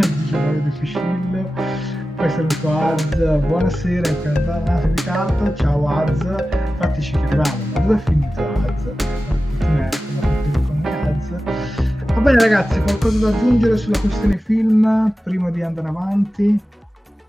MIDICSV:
0, 0, Header, 1, 6, 480
1, 0, Start_track
1, 0, Key_signature, -4, "minor"
1, 0, Tempo, 618557
1, 503, Time_signature, 4, 2, 24, 8
1, 11118, End_track
2, 0, Start_track
2, 0, Title_t, "Synth pluck"
2, 0, Program_c, 0, 84
2, 2424, Note_on_c, 0, 72, 106
2, 2580, Note_off_c, 0, 72, 0
2, 2797, Note_on_c, 0, 70, 75
2, 2866, Note_off_c, 0, 70, 0
2, 3143, Note_on_c, 0, 72, 79
2, 3230, Note_off_c, 0, 72, 0
2, 3381, Note_on_c, 0, 72, 110
2, 3734, Note_off_c, 0, 72, 0
2, 3995, Note_on_c, 0, 73, 79
2, 4064, Note_off_c, 0, 73, 0
2, 4237, Note_on_c, 0, 72, 77
2, 4306, Note_off_c, 0, 72, 0
2, 4715, Note_on_c, 0, 70, 81
2, 4784, Note_off_c, 0, 70, 0
2, 4957, Note_on_c, 0, 72, 80
2, 5026, Note_off_c, 0, 72, 0
2, 5063, Note_on_c, 0, 73, 84
2, 5150, Note_off_c, 0, 73, 0
2, 5301, Note_on_c, 0, 75, 94
2, 5389, Note_off_c, 0, 75, 0
2, 5678, Note_on_c, 0, 72, 78
2, 5746, Note_off_c, 0, 72, 0
2, 6023, Note_on_c, 0, 77, 68
2, 6110, Note_off_c, 0, 77, 0
2, 11118, End_track
3, 0, Start_track
3, 0, Title_t, "Grand piano"
3, 0, Program_c, 1, 0
3, 256, Note_on_c, 1, 56, 90
3, 259, Note_on_c, 1, 60, 84
3, 264, Note_on_c, 1, 65, 85
3, 269, Note_on_c, 1, 68, 104
3, 367, Note_off_c, 1, 56, 0
3, 368, Note_off_c, 1, 60, 0
3, 371, Note_off_c, 1, 65, 0
3, 373, Note_off_c, 1, 68, 0
3, 735, Note_on_c, 1, 55, 87
3, 740, Note_on_c, 1, 60, 80
3, 744, Note_on_c, 1, 63, 79
3, 748, Note_on_c, 1, 67, 96
3, 846, Note_off_c, 1, 55, 0
3, 849, Note_off_c, 1, 60, 0
3, 851, Note_off_c, 1, 63, 0
3, 853, Note_off_c, 1, 67, 0
3, 1215, Note_on_c, 1, 55, 90
3, 1220, Note_on_c, 1, 60, 76
3, 1225, Note_on_c, 1, 63, 82
3, 1229, Note_on_c, 1, 67, 96
3, 1326, Note_off_c, 1, 55, 0
3, 1329, Note_off_c, 1, 60, 0
3, 1331, Note_off_c, 1, 63, 0
3, 1333, Note_off_c, 1, 67, 0
3, 1694, Note_on_c, 1, 55, 88
3, 1699, Note_on_c, 1, 60, 80
3, 1703, Note_on_c, 1, 63, 78
3, 1707, Note_on_c, 1, 67, 95
3, 1806, Note_off_c, 1, 55, 0
3, 1808, Note_off_c, 1, 60, 0
3, 1810, Note_off_c, 1, 63, 0
3, 1812, Note_off_c, 1, 67, 0
3, 2174, Note_on_c, 1, 55, 89
3, 2179, Note_on_c, 1, 60, 82
3, 2183, Note_on_c, 1, 63, 84
3, 2187, Note_on_c, 1, 70, 103
3, 2286, Note_off_c, 1, 55, 0
3, 2288, Note_off_c, 1, 60, 0
3, 2290, Note_off_c, 1, 63, 0
3, 2292, Note_off_c, 1, 70, 0
3, 2655, Note_on_c, 1, 56, 73
3, 2659, Note_on_c, 1, 60, 67
3, 2663, Note_on_c, 1, 65, 66
3, 2668, Note_on_c, 1, 68, 82
3, 2766, Note_off_c, 1, 56, 0
3, 2768, Note_off_c, 1, 60, 0
3, 2771, Note_off_c, 1, 65, 0
3, 2773, Note_off_c, 1, 68, 0
3, 3137, Note_on_c, 1, 56, 71
3, 3141, Note_on_c, 1, 60, 66
3, 3145, Note_on_c, 1, 65, 69
3, 3149, Note_on_c, 1, 68, 79
3, 3247, Note_off_c, 1, 56, 0
3, 3249, Note_off_c, 1, 60, 0
3, 3251, Note_off_c, 1, 65, 0
3, 3254, Note_off_c, 1, 68, 0
3, 3616, Note_on_c, 1, 56, 77
3, 3621, Note_on_c, 1, 60, 69
3, 3626, Note_on_c, 1, 65, 69
3, 3629, Note_on_c, 1, 68, 86
3, 3727, Note_off_c, 1, 56, 0
3, 3730, Note_off_c, 1, 60, 0
3, 3732, Note_off_c, 1, 65, 0
3, 3734, Note_off_c, 1, 68, 0
3, 4096, Note_on_c, 1, 56, 75
3, 4100, Note_on_c, 1, 60, 70
3, 4104, Note_on_c, 1, 65, 74
3, 4109, Note_on_c, 1, 70, 85
3, 4207, Note_off_c, 1, 56, 0
3, 4209, Note_off_c, 1, 60, 0
3, 4211, Note_off_c, 1, 65, 0
3, 4213, Note_off_c, 1, 70, 0
3, 4575, Note_on_c, 1, 55, 75
3, 4579, Note_on_c, 1, 60, 67
3, 4583, Note_on_c, 1, 63, 67
3, 4588, Note_on_c, 1, 67, 82
3, 4686, Note_off_c, 1, 55, 0
3, 4688, Note_off_c, 1, 60, 0
3, 4690, Note_off_c, 1, 63, 0
3, 4693, Note_off_c, 1, 67, 0
3, 5056, Note_on_c, 1, 55, 75
3, 5061, Note_on_c, 1, 60, 67
3, 5065, Note_on_c, 1, 63, 65
3, 5069, Note_on_c, 1, 67, 85
3, 5167, Note_off_c, 1, 55, 0
3, 5169, Note_off_c, 1, 60, 0
3, 5171, Note_off_c, 1, 63, 0
3, 5173, Note_off_c, 1, 67, 0
3, 5535, Note_on_c, 1, 55, 74
3, 5540, Note_on_c, 1, 60, 71
3, 5544, Note_on_c, 1, 63, 69
3, 5548, Note_on_c, 1, 67, 85
3, 5646, Note_off_c, 1, 55, 0
3, 5649, Note_off_c, 1, 60, 0
3, 5651, Note_off_c, 1, 63, 0
3, 5653, Note_off_c, 1, 67, 0
3, 6015, Note_on_c, 1, 55, 76
3, 6020, Note_on_c, 1, 60, 72
3, 6024, Note_on_c, 1, 63, 72
3, 6028, Note_on_c, 1, 70, 88
3, 6126, Note_off_c, 1, 55, 0
3, 6129, Note_off_c, 1, 60, 0
3, 6131, Note_off_c, 1, 63, 0
3, 6133, Note_off_c, 1, 70, 0
3, 6495, Note_on_c, 1, 56, 84
3, 6499, Note_on_c, 1, 60, 85
3, 6504, Note_on_c, 1, 65, 79
3, 6508, Note_on_c, 1, 68, 97
3, 6606, Note_off_c, 1, 56, 0
3, 6608, Note_off_c, 1, 60, 0
3, 6611, Note_off_c, 1, 65, 0
3, 6613, Note_off_c, 1, 68, 0
3, 6974, Note_on_c, 1, 56, 87
3, 6979, Note_on_c, 1, 60, 81
3, 6984, Note_on_c, 1, 65, 81
3, 6988, Note_on_c, 1, 68, 103
3, 7086, Note_off_c, 1, 56, 0
3, 7088, Note_off_c, 1, 60, 0
3, 7091, Note_off_c, 1, 65, 0
3, 7093, Note_off_c, 1, 68, 0
3, 7454, Note_on_c, 1, 56, 91
3, 7459, Note_on_c, 1, 60, 80
3, 7463, Note_on_c, 1, 65, 83
3, 7467, Note_on_c, 1, 68, 102
3, 7566, Note_off_c, 1, 56, 0
3, 7568, Note_off_c, 1, 60, 0
3, 7570, Note_off_c, 1, 65, 0
3, 7572, Note_off_c, 1, 68, 0
3, 7934, Note_on_c, 1, 56, 96
3, 7939, Note_on_c, 1, 60, 83
3, 7943, Note_on_c, 1, 65, 84
3, 7948, Note_on_c, 1, 68, 105
3, 8046, Note_off_c, 1, 56, 0
3, 8048, Note_off_c, 1, 60, 0
3, 8050, Note_off_c, 1, 65, 0
3, 8053, Note_off_c, 1, 68, 0
3, 8414, Note_on_c, 1, 55, 91
3, 8419, Note_on_c, 1, 60, 83
3, 8424, Note_on_c, 1, 63, 80
3, 8428, Note_on_c, 1, 67, 97
3, 8526, Note_off_c, 1, 55, 0
3, 8528, Note_off_c, 1, 60, 0
3, 8531, Note_off_c, 1, 63, 0
3, 8533, Note_off_c, 1, 67, 0
3, 8895, Note_on_c, 1, 55, 90
3, 8900, Note_on_c, 1, 60, 79
3, 8904, Note_on_c, 1, 63, 82
3, 8908, Note_on_c, 1, 67, 97
3, 9006, Note_off_c, 1, 55, 0
3, 9009, Note_off_c, 1, 60, 0
3, 9011, Note_off_c, 1, 63, 0
3, 9013, Note_off_c, 1, 67, 0
3, 9376, Note_on_c, 1, 55, 86
3, 9381, Note_on_c, 1, 60, 83
3, 9385, Note_on_c, 1, 63, 84
3, 9390, Note_on_c, 1, 67, 94
3, 9487, Note_off_c, 1, 55, 0
3, 9489, Note_off_c, 1, 60, 0
3, 9491, Note_off_c, 1, 63, 0
3, 9494, Note_off_c, 1, 67, 0
3, 9855, Note_on_c, 1, 55, 89
3, 9860, Note_on_c, 1, 60, 82
3, 9863, Note_on_c, 1, 63, 84
3, 9868, Note_on_c, 1, 70, 103
3, 9966, Note_off_c, 1, 55, 0
3, 9969, Note_off_c, 1, 60, 0
3, 9970, Note_off_c, 1, 63, 0
3, 9973, Note_off_c, 1, 70, 0
3, 10336, Note_on_c, 1, 56, 84
3, 10340, Note_on_c, 1, 58, 78
3, 10345, Note_on_c, 1, 63, 74
3, 10349, Note_on_c, 1, 68, 93
3, 10447, Note_off_c, 1, 56, 0
3, 10449, Note_off_c, 1, 58, 0
3, 10451, Note_off_c, 1, 63, 0
3, 10453, Note_off_c, 1, 68, 0
3, 10816, Note_on_c, 1, 63, 50
3, 10829, Note_on_c, 1, 67, 58
3, 10873, Note_off_c, 1, 63, 0
3, 10880, Note_off_c, 1, 67, 0
3, 10950, Note_on_c, 1, 56, 76
3, 10954, Note_on_c, 1, 58, 73
3, 10959, Note_on_c, 1, 63, 70
3, 10964, Note_on_c, 1, 68, 84
3, 11038, Note_off_c, 1, 56, 0
3, 11040, Note_off_c, 1, 58, 0
3, 11042, Note_off_c, 1, 63, 0
3, 11045, Note_off_c, 1, 68, 0
3, 11118, End_track
4, 0, Start_track
4, 0, Title_t, "Ambient pad"
4, 0, Program_c, 2, 92
4, 0, Note_on_c, 2, 48, 85
4, 0, Note_on_c, 2, 56, 79
4, 0, Note_on_c, 2, 65, 93
4, 471, Note_off_c, 2, 48, 0
4, 484, Note_off_c, 2, 56, 0
4, 484, Note_off_c, 2, 65, 0
4, 502, Note_on_c, 2, 55, 76
4, 503, Note_on_c, 2, 48, 85
4, 503, Note_on_c, 2, 63, 91
4, 2403, Note_off_c, 2, 55, 0
4, 2404, Note_off_c, 2, 63, 0
4, 2425, Note_on_c, 2, 65, 89
4, 2426, Note_on_c, 2, 56, 78
4, 4325, Note_off_c, 2, 56, 0
4, 4325, Note_off_c, 2, 65, 0
4, 4343, Note_on_c, 2, 55, 76
4, 4343, Note_on_c, 2, 63, 90
4, 6244, Note_off_c, 2, 55, 0
4, 6244, Note_off_c, 2, 63, 0
4, 6261, Note_on_c, 2, 56, 81
4, 6262, Note_on_c, 2, 65, 89
4, 8163, Note_off_c, 2, 56, 0
4, 8163, Note_off_c, 2, 65, 0
4, 8183, Note_on_c, 2, 55, 77
4, 8184, Note_on_c, 2, 63, 95
4, 10072, Note_off_c, 2, 48, 0
4, 10084, Note_off_c, 2, 55, 0
4, 10084, Note_off_c, 2, 63, 0
4, 10104, Note_on_c, 2, 46, 85
4, 10104, Note_on_c, 2, 56, 76
4, 10104, Note_on_c, 2, 63, 90
4, 11118, Note_off_c, 2, 46, 0
4, 11118, Note_off_c, 2, 56, 0
4, 11118, Note_off_c, 2, 63, 0
4, 11118, End_track
5, 0, Start_track
5, 0, Title_t, "Analog synth bass"
5, 0, Program_c, 3, 38
5, 2422, Note_on_c, 3, 29, 112
5, 2705, Note_off_c, 3, 29, 0
5, 2796, Note_on_c, 3, 32, 86
5, 3141, Note_on_c, 3, 29, 85
5, 3153, Note_off_c, 3, 32, 0
5, 3323, Note_off_c, 3, 29, 0
5, 3381, Note_on_c, 3, 29, 101
5, 3664, Note_off_c, 3, 29, 0
5, 3756, Note_on_c, 3, 29, 89
5, 3836, Note_off_c, 3, 29, 0
5, 4103, Note_on_c, 3, 31, 86
5, 4284, Note_off_c, 3, 31, 0
5, 4342, Note_on_c, 3, 36, 107
5, 4625, Note_off_c, 3, 36, 0
5, 4718, Note_on_c, 3, 36, 89
5, 4978, Note_off_c, 3, 36, 0
5, 5065, Note_on_c, 3, 34, 89
5, 5245, Note_off_c, 3, 34, 0
5, 5302, Note_on_c, 3, 36, 96
5, 5584, Note_off_c, 3, 36, 0
5, 5678, Note_on_c, 3, 37, 93
5, 5757, Note_off_c, 3, 37, 0
5, 6024, Note_on_c, 3, 36, 86
5, 6205, Note_off_c, 3, 36, 0
5, 6263, Note_on_c, 3, 29, 109
5, 6545, Note_off_c, 3, 29, 0
5, 6637, Note_on_c, 3, 32, 87
5, 6897, Note_off_c, 3, 32, 0
5, 6982, Note_on_c, 3, 29, 86
5, 7163, Note_off_c, 3, 29, 0
5, 7222, Note_on_c, 3, 29, 106
5, 7505, Note_off_c, 3, 29, 0
5, 7597, Note_on_c, 3, 29, 89
5, 7676, Note_off_c, 3, 29, 0
5, 7944, Note_on_c, 3, 31, 99
5, 8124, Note_off_c, 3, 31, 0
5, 8182, Note_on_c, 3, 36, 110
5, 8464, Note_off_c, 3, 36, 0
5, 8555, Note_on_c, 3, 36, 88
5, 8901, Note_on_c, 3, 34, 89
5, 8913, Note_off_c, 3, 36, 0
5, 9082, Note_off_c, 3, 34, 0
5, 9141, Note_on_c, 3, 36, 95
5, 9424, Note_off_c, 3, 36, 0
5, 9515, Note_on_c, 3, 37, 80
5, 9595, Note_off_c, 3, 37, 0
5, 9863, Note_on_c, 3, 39, 93
5, 10044, Note_off_c, 3, 39, 0
5, 10102, Note_on_c, 3, 32, 109
5, 10384, Note_off_c, 3, 32, 0
5, 10476, Note_on_c, 3, 34, 95
5, 10737, Note_off_c, 3, 34, 0
5, 10822, Note_on_c, 3, 31, 100
5, 11003, Note_off_c, 3, 31, 0
5, 11061, Note_on_c, 3, 32, 91
5, 11118, Note_off_c, 3, 32, 0
5, 11118, End_track
6, 0, Start_track
6, 0, Title_t, "Drums"
6, 22, Note_on_c, 9, 38, 109
6, 24, Note_on_c, 9, 37, 88
6, 99, Note_off_c, 9, 38, 0
6, 101, Note_off_c, 9, 37, 0
6, 1943, Note_on_c, 9, 37, 91
6, 1943, Note_on_c, 9, 38, 109
6, 2021, Note_off_c, 9, 37, 0
6, 2021, Note_off_c, 9, 38, 0
6, 2317, Note_on_c, 9, 38, 67
6, 2395, Note_off_c, 9, 38, 0
6, 2423, Note_on_c, 9, 36, 115
6, 2501, Note_off_c, 9, 36, 0
6, 2901, Note_on_c, 9, 37, 62
6, 2978, Note_off_c, 9, 37, 0
6, 3142, Note_on_c, 9, 38, 115
6, 3144, Note_on_c, 9, 37, 90
6, 3220, Note_off_c, 9, 38, 0
6, 3222, Note_off_c, 9, 37, 0
6, 3623, Note_on_c, 9, 36, 98
6, 3701, Note_off_c, 9, 36, 0
6, 3862, Note_on_c, 9, 38, 107
6, 3864, Note_on_c, 9, 37, 88
6, 3940, Note_off_c, 9, 38, 0
6, 3942, Note_off_c, 9, 37, 0
6, 4104, Note_on_c, 9, 36, 94
6, 4181, Note_off_c, 9, 36, 0
6, 4342, Note_on_c, 9, 36, 112
6, 4420, Note_off_c, 9, 36, 0
6, 4820, Note_on_c, 9, 37, 64
6, 4897, Note_off_c, 9, 37, 0
6, 5302, Note_on_c, 9, 36, 88
6, 5380, Note_off_c, 9, 36, 0
6, 5544, Note_on_c, 9, 36, 96
6, 5621, Note_off_c, 9, 36, 0
6, 5782, Note_on_c, 9, 38, 112
6, 5784, Note_on_c, 9, 37, 88
6, 5860, Note_off_c, 9, 38, 0
6, 5862, Note_off_c, 9, 37, 0
6, 6024, Note_on_c, 9, 36, 92
6, 6102, Note_off_c, 9, 36, 0
6, 6263, Note_on_c, 9, 36, 117
6, 6341, Note_off_c, 9, 36, 0
6, 6740, Note_on_c, 9, 37, 62
6, 6818, Note_off_c, 9, 37, 0
6, 6982, Note_on_c, 9, 38, 114
6, 6984, Note_on_c, 9, 37, 90
6, 7060, Note_off_c, 9, 38, 0
6, 7062, Note_off_c, 9, 37, 0
6, 7463, Note_on_c, 9, 36, 99
6, 7541, Note_off_c, 9, 36, 0
6, 7702, Note_on_c, 9, 38, 112
6, 7704, Note_on_c, 9, 37, 90
6, 7779, Note_off_c, 9, 38, 0
6, 7781, Note_off_c, 9, 37, 0
6, 7943, Note_on_c, 9, 36, 91
6, 8021, Note_off_c, 9, 36, 0
6, 8182, Note_on_c, 9, 36, 118
6, 8260, Note_off_c, 9, 36, 0
6, 9141, Note_on_c, 9, 36, 89
6, 9219, Note_off_c, 9, 36, 0
6, 9383, Note_on_c, 9, 36, 97
6, 9460, Note_off_c, 9, 36, 0
6, 9622, Note_on_c, 9, 37, 88
6, 9622, Note_on_c, 9, 38, 107
6, 9699, Note_off_c, 9, 37, 0
6, 9699, Note_off_c, 9, 38, 0
6, 9863, Note_on_c, 9, 36, 92
6, 9941, Note_off_c, 9, 36, 0
6, 9996, Note_on_c, 9, 38, 65
6, 10074, Note_off_c, 9, 38, 0
6, 10101, Note_on_c, 9, 49, 91
6, 10102, Note_on_c, 9, 36, 119
6, 10178, Note_off_c, 9, 49, 0
6, 10180, Note_off_c, 9, 36, 0
6, 10579, Note_on_c, 9, 37, 64
6, 10656, Note_off_c, 9, 37, 0
6, 10821, Note_on_c, 9, 38, 110
6, 10823, Note_on_c, 9, 37, 89
6, 10899, Note_off_c, 9, 38, 0
6, 10901, Note_off_c, 9, 37, 0
6, 11118, End_track
0, 0, End_of_file